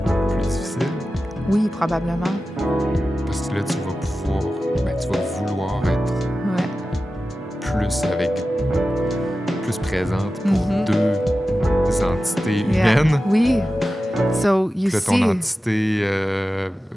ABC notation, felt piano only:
X:1
M:4/4
L:1/8
Q:"Swing 16ths" 1/4=83
K:Bdor
V:1 name="Felt piano"
[F,EGAB]6- [F,EGAB] [C,G,^DEFB]- | [C,G,^DEFB]6- [C,G,DEFB] z | [B,,F,DEAd]8 | [B,,F,DEAd]8 |
[F,EABg]6- [F,EABg] [B,,F,DEAc] |]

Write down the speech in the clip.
plus difficile? oui probablement Parce que là, tu vas pouvoir, ben, tu vas vouloir être ouais plus avec, plus présente pour Mhm. deux entités Yeah. humaines. oui so you see ton entité euh,